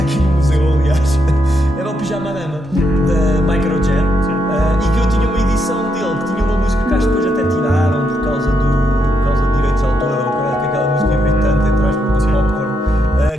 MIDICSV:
0, 0, Header, 1, 5, 480
1, 0, Start_track
1, 0, Tempo, 1034483
1, 1284, Time_signature, 4, 2, 24, 8
1, 6168, End_track
2, 0, Start_track
2, 0, Title_t, "Tine electric piano"
2, 0, Program_c, 0, 4
2, 0, Control_c, 0, 64, 127
2, 0, Note_on_c, 0, 49, 70
2, 0, Note_on_c, 0, 61, 67
2, 0, Note_on_c, 0, 64, 68
2, 0, Note_on_c, 0, 71, 80
2, 1254, Note_off_c, 0, 49, 0
2, 1261, Note_off_c, 0, 61, 0
2, 1262, Note_on_c, 0, 54, 75
2, 1269, Note_off_c, 0, 64, 0
2, 1277, Note_off_c, 0, 71, 0
2, 1277, Note_on_c, 0, 61, 68
2, 1291, Control_c, 0, 64, 0
2, 1292, Note_on_c, 0, 64, 71
2, 1307, Note_on_c, 0, 69, 88
2, 1375, Control_c, 0, 64, 127
2, 3174, Note_off_c, 0, 54, 0
2, 3182, Note_off_c, 0, 61, 0
2, 3182, Note_on_c, 0, 59, 76
2, 3190, Note_off_c, 0, 64, 0
2, 3197, Note_off_c, 0, 69, 0
2, 3205, Note_on_c, 0, 63, 69
2, 3210, Control_c, 0, 64, 0
2, 3226, Note_on_c, 0, 68, 64
2, 3245, Note_off_c, 0, 68, 0
2, 3257, Note_on_c, 0, 69, 87
2, 3293, Control_c, 0, 64, 127
2, 4614, Note_off_c, 0, 59, 0
2, 4626, Note_off_c, 0, 63, 0
2, 4645, Note_on_c, 0, 75, 68
2, 4648, Note_on_c, 0, 71, 60
2, 4652, Note_off_c, 0, 69, 0
2, 4759, Note_off_c, 0, 75, 0
2, 4760, Note_off_c, 0, 71, 0
2, 4766, Note_on_c, 0, 80, 74
2, 4879, Note_off_c, 0, 80, 0
2, 4885, Note_on_c, 0, 78, 73
2, 4888, Note_on_c, 0, 75, 61
2, 4998, Note_off_c, 0, 78, 0
2, 4999, Note_off_c, 0, 75, 0
2, 5004, Note_on_c, 0, 75, 66
2, 5008, Note_on_c, 0, 71, 57
2, 5102, Note_on_c, 0, 56, 75
2, 5117, Note_on_c, 0, 63, 72
2, 5130, Control_c, 0, 64, 0
2, 5132, Note_on_c, 0, 66, 71
2, 5147, Note_on_c, 0, 72, 83
2, 5203, Control_c, 0, 64, 127
2, 5232, Note_off_c, 0, 75, 0
2, 5235, Note_off_c, 0, 71, 0
2, 6168, Note_off_c, 0, 56, 0
2, 6168, Note_off_c, 0, 63, 0
2, 6168, Note_off_c, 0, 66, 0
2, 6168, Note_off_c, 0, 72, 0
2, 6168, End_track
3, 0, Start_track
3, 0, Title_t, "Woodwind section"
3, 0, Program_c, 1, 71
3, 0, Note_on_c, 1, 49, 70
3, 0, Note_on_c, 1, 56, 66
3, 0, Note_on_c, 1, 59, 66
3, 0, Note_on_c, 1, 64, 76
3, 1206, Note_off_c, 1, 49, 0
3, 1206, Note_off_c, 1, 56, 0
3, 1206, Note_off_c, 1, 59, 0
3, 1206, Note_off_c, 1, 64, 0
3, 1285, Note_on_c, 1, 57, 70
3, 1285, Note_on_c, 1, 61, 70
3, 1285, Note_on_c, 1, 66, 84
3, 1286, Note_on_c, 1, 52, 75
3, 3186, Note_off_c, 1, 52, 0
3, 3186, Note_off_c, 1, 61, 0
3, 3203, Note_on_c, 1, 51, 75
3, 3204, Note_on_c, 1, 59, 73
3, 4154, Note_off_c, 1, 59, 0
3, 4165, Note_on_c, 1, 61, 73
3, 5045, Note_off_c, 1, 57, 0
3, 5045, Note_off_c, 1, 61, 0
3, 5124, Note_on_c, 1, 56, 73
3, 5124, Note_on_c, 1, 60, 69
3, 6168, Note_off_c, 1, 51, 0
3, 6168, Note_off_c, 1, 56, 0
3, 6168, Note_off_c, 1, 60, 0
3, 6168, Note_off_c, 1, 66, 0
3, 6168, End_track
4, 0, Start_track
4, 0, Title_t, "Sub bass"
4, 0, Program_c, 2, 38
4, 86, Note_on_c, 2, 37, 84
4, 787, Note_off_c, 2, 37, 0
4, 1286, Note_on_c, 2, 30, 102
4, 1674, Note_off_c, 2, 30, 0
4, 1765, Note_on_c, 2, 30, 94
4, 1959, Note_off_c, 2, 30, 0
4, 2125, Note_on_c, 2, 32, 96
4, 2222, Note_off_c, 2, 32, 0
4, 2246, Note_on_c, 2, 33, 89
4, 2439, Note_off_c, 2, 33, 0
4, 2486, Note_on_c, 2, 30, 94
4, 2582, Note_off_c, 2, 30, 0
4, 2966, Note_on_c, 2, 28, 93
4, 3160, Note_off_c, 2, 28, 0
4, 3206, Note_on_c, 2, 30, 106
4, 3302, Note_off_c, 2, 30, 0
4, 3447, Note_on_c, 2, 42, 48
4, 3494, Note_off_c, 2, 42, 0
4, 3568, Note_on_c, 2, 42, 102
4, 3664, Note_off_c, 2, 42, 0
4, 3808, Note_on_c, 2, 30, 48
4, 3855, Note_off_c, 2, 30, 0
4, 3927, Note_on_c, 2, 30, 92
4, 4627, Note_off_c, 2, 30, 0
4, 5125, Note_on_c, 2, 32, 105
4, 5514, Note_off_c, 2, 32, 0
4, 5605, Note_on_c, 2, 32, 97
4, 5799, Note_off_c, 2, 32, 0
4, 5966, Note_on_c, 2, 33, 95
4, 6062, Note_off_c, 2, 33, 0
4, 6085, Note_on_c, 2, 36, 94
4, 6168, Note_off_c, 2, 36, 0
4, 6168, End_track
5, 0, Start_track
5, 0, Title_t, "Impact"
5, 0, Program_c, 3, 103
5, 1284, Note_on_c, 3, 60, 83
5, 3204, Note_off_c, 3, 60, 0
5, 6168, End_track
0, 0, End_of_file